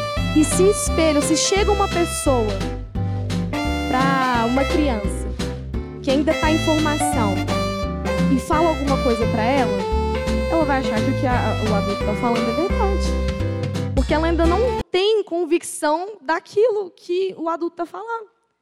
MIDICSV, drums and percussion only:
0, 0, Header, 1, 2, 480
1, 0, Start_track
1, 0, Key_signature, 0, "major"
1, 0, Tempo, 348028
1, 228, Time_signature, 4, 2, 24, 8
1, 20431, End_track
2, 0, Start_track
2, 0, Title_t, "Drums"
2, 231, Note_on_c, 9, 36, 34
2, 233, Note_on_c, 9, 25, 48
2, 369, Note_off_c, 9, 36, 0
2, 710, Note_on_c, 9, 38, 65
2, 710, Note_on_c, 9, 44, 58
2, 848, Note_off_c, 9, 38, 0
2, 848, Note_off_c, 9, 44, 0
2, 1191, Note_off_c, 9, 25, 0
2, 1191, Note_on_c, 9, 25, 41
2, 1194, Note_on_c, 9, 36, 34
2, 1332, Note_off_c, 9, 36, 0
2, 1677, Note_on_c, 9, 38, 64
2, 1677, Note_on_c, 9, 44, 61
2, 1814, Note_off_c, 9, 38, 0
2, 1814, Note_off_c, 9, 44, 0
2, 2157, Note_on_c, 9, 36, 36
2, 2159, Note_off_c, 9, 25, 0
2, 2159, Note_on_c, 9, 25, 45
2, 2295, Note_off_c, 9, 36, 0
2, 2635, Note_on_c, 9, 38, 62
2, 2635, Note_on_c, 9, 44, 54
2, 2773, Note_off_c, 9, 38, 0
2, 2773, Note_off_c, 9, 44, 0
2, 3114, Note_on_c, 9, 36, 31
2, 3118, Note_off_c, 9, 25, 0
2, 3118, Note_on_c, 9, 25, 41
2, 3252, Note_off_c, 9, 36, 0
2, 3426, Note_on_c, 9, 38, 47
2, 3564, Note_off_c, 9, 38, 0
2, 3592, Note_on_c, 9, 38, 58
2, 3592, Note_on_c, 9, 44, 53
2, 3730, Note_off_c, 9, 38, 0
2, 3730, Note_off_c, 9, 44, 0
2, 4069, Note_off_c, 9, 25, 0
2, 4069, Note_on_c, 9, 25, 54
2, 4070, Note_on_c, 9, 36, 35
2, 4208, Note_off_c, 9, 36, 0
2, 4548, Note_on_c, 9, 38, 59
2, 4548, Note_on_c, 9, 44, 58
2, 4686, Note_off_c, 9, 38, 0
2, 4686, Note_off_c, 9, 44, 0
2, 5032, Note_on_c, 9, 36, 30
2, 5034, Note_off_c, 9, 25, 0
2, 5034, Note_on_c, 9, 25, 46
2, 5170, Note_off_c, 9, 36, 0
2, 5516, Note_on_c, 9, 38, 62
2, 5516, Note_on_c, 9, 44, 53
2, 5654, Note_off_c, 9, 38, 0
2, 5654, Note_off_c, 9, 44, 0
2, 5828, Note_on_c, 9, 38, 40
2, 5966, Note_off_c, 9, 38, 0
2, 5995, Note_on_c, 9, 36, 32
2, 5996, Note_off_c, 9, 25, 0
2, 5996, Note_on_c, 9, 25, 46
2, 6133, Note_off_c, 9, 36, 0
2, 6479, Note_on_c, 9, 38, 65
2, 6479, Note_on_c, 9, 44, 62
2, 6617, Note_off_c, 9, 38, 0
2, 6617, Note_off_c, 9, 44, 0
2, 6957, Note_on_c, 9, 36, 32
2, 6958, Note_off_c, 9, 25, 0
2, 6958, Note_on_c, 9, 25, 54
2, 7095, Note_off_c, 9, 36, 0
2, 7438, Note_on_c, 9, 38, 58
2, 7438, Note_on_c, 9, 44, 67
2, 7576, Note_off_c, 9, 38, 0
2, 7576, Note_off_c, 9, 44, 0
2, 7917, Note_on_c, 9, 36, 36
2, 7921, Note_off_c, 9, 25, 0
2, 7921, Note_on_c, 9, 25, 45
2, 8055, Note_off_c, 9, 36, 0
2, 8400, Note_on_c, 9, 38, 67
2, 8400, Note_on_c, 9, 44, 66
2, 8538, Note_off_c, 9, 38, 0
2, 8538, Note_off_c, 9, 44, 0
2, 8874, Note_on_c, 9, 36, 34
2, 8877, Note_off_c, 9, 25, 0
2, 8877, Note_on_c, 9, 25, 42
2, 9012, Note_off_c, 9, 36, 0
2, 9352, Note_on_c, 9, 38, 62
2, 9352, Note_on_c, 9, 44, 64
2, 9490, Note_off_c, 9, 38, 0
2, 9490, Note_off_c, 9, 44, 0
2, 9833, Note_on_c, 9, 36, 35
2, 9837, Note_off_c, 9, 25, 0
2, 9837, Note_on_c, 9, 25, 56
2, 9971, Note_off_c, 9, 36, 0
2, 10315, Note_on_c, 9, 38, 56
2, 10315, Note_on_c, 9, 44, 59
2, 10453, Note_off_c, 9, 38, 0
2, 10453, Note_off_c, 9, 44, 0
2, 10794, Note_on_c, 9, 36, 30
2, 10799, Note_off_c, 9, 25, 0
2, 10799, Note_on_c, 9, 25, 44
2, 10932, Note_off_c, 9, 36, 0
2, 11274, Note_on_c, 9, 38, 54
2, 11274, Note_on_c, 9, 44, 53
2, 11412, Note_off_c, 9, 38, 0
2, 11412, Note_off_c, 9, 44, 0
2, 11754, Note_on_c, 9, 36, 34
2, 11755, Note_off_c, 9, 25, 0
2, 11755, Note_on_c, 9, 25, 46
2, 11892, Note_off_c, 9, 36, 0
2, 12234, Note_on_c, 9, 38, 60
2, 12234, Note_on_c, 9, 44, 67
2, 12372, Note_off_c, 9, 38, 0
2, 12372, Note_off_c, 9, 44, 0
2, 12546, Note_on_c, 9, 38, 39
2, 12684, Note_off_c, 9, 38, 0
2, 12716, Note_on_c, 9, 36, 31
2, 12719, Note_off_c, 9, 25, 0
2, 12719, Note_on_c, 9, 25, 50
2, 12854, Note_off_c, 9, 36, 0
2, 13200, Note_on_c, 9, 38, 58
2, 13200, Note_on_c, 9, 44, 59
2, 13338, Note_off_c, 9, 38, 0
2, 13338, Note_off_c, 9, 44, 0
2, 13510, Note_on_c, 9, 38, 35
2, 13648, Note_off_c, 9, 38, 0
2, 13677, Note_off_c, 9, 25, 0
2, 13677, Note_on_c, 9, 25, 51
2, 13678, Note_on_c, 9, 36, 33
2, 13816, Note_off_c, 9, 36, 0
2, 14161, Note_on_c, 9, 38, 58
2, 14161, Note_on_c, 9, 44, 58
2, 14298, Note_off_c, 9, 38, 0
2, 14298, Note_off_c, 9, 44, 0
2, 14640, Note_off_c, 9, 25, 0
2, 14640, Note_on_c, 9, 25, 46
2, 14641, Note_on_c, 9, 36, 35
2, 14779, Note_off_c, 9, 36, 0
2, 15123, Note_on_c, 9, 38, 64
2, 15123, Note_on_c, 9, 44, 62
2, 15261, Note_off_c, 9, 38, 0
2, 15261, Note_off_c, 9, 44, 0
2, 15602, Note_off_c, 9, 25, 0
2, 15602, Note_on_c, 9, 25, 49
2, 15602, Note_on_c, 9, 36, 37
2, 15740, Note_off_c, 9, 36, 0
2, 16080, Note_on_c, 9, 38, 57
2, 16080, Note_on_c, 9, 44, 52
2, 16218, Note_off_c, 9, 38, 0
2, 16218, Note_off_c, 9, 44, 0
2, 16392, Note_on_c, 9, 38, 39
2, 16530, Note_off_c, 9, 38, 0
2, 16561, Note_on_c, 9, 36, 31
2, 16563, Note_off_c, 9, 25, 0
2, 16563, Note_on_c, 9, 25, 46
2, 16699, Note_off_c, 9, 36, 0
2, 17039, Note_on_c, 9, 38, 60
2, 17039, Note_on_c, 9, 44, 55
2, 17177, Note_off_c, 9, 38, 0
2, 17177, Note_off_c, 9, 44, 0
2, 17517, Note_on_c, 9, 36, 31
2, 17518, Note_off_c, 9, 25, 0
2, 17518, Note_on_c, 9, 25, 50
2, 17655, Note_off_c, 9, 36, 0
2, 18000, Note_on_c, 9, 44, 64
2, 18000, Note_on_c, 9, 48, 45
2, 18138, Note_off_c, 9, 44, 0
2, 18138, Note_off_c, 9, 48, 0
2, 18317, Note_on_c, 9, 43, 71
2, 18455, Note_off_c, 9, 43, 0
2, 18477, Note_on_c, 9, 48, 57
2, 18615, Note_off_c, 9, 48, 0
2, 18799, Note_on_c, 9, 48, 74
2, 18854, Note_off_c, 9, 25, 0
2, 18937, Note_off_c, 9, 48, 0
2, 18958, Note_on_c, 9, 38, 52
2, 18958, Note_on_c, 9, 44, 60
2, 19096, Note_off_c, 9, 38, 0
2, 19096, Note_off_c, 9, 44, 0
2, 19267, Note_on_c, 9, 36, 78
2, 19269, Note_on_c, 9, 49, 76
2, 19405, Note_off_c, 9, 36, 0
2, 19407, Note_off_c, 9, 49, 0
2, 19435, Note_on_c, 9, 36, 24
2, 19573, Note_off_c, 9, 36, 0
2, 19916, Note_on_c, 9, 36, 21
2, 19920, Note_on_c, 9, 44, 55
2, 19920, Note_on_c, 9, 51, 74
2, 20054, Note_off_c, 9, 36, 0
2, 20057, Note_off_c, 9, 44, 0
2, 20057, Note_off_c, 9, 51, 0
2, 20230, Note_on_c, 9, 51, 46
2, 20367, Note_off_c, 9, 51, 0
2, 20431, End_track
0, 0, End_of_file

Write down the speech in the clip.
E se espelham, se chega uma pessoa para uma criança que ainda está em formação e fala alguma coisa para ela, ela vai achar que o que a, o adulto está falando é verdade. Porque ela ainda não tem convicção daquilo que o adulto está falando.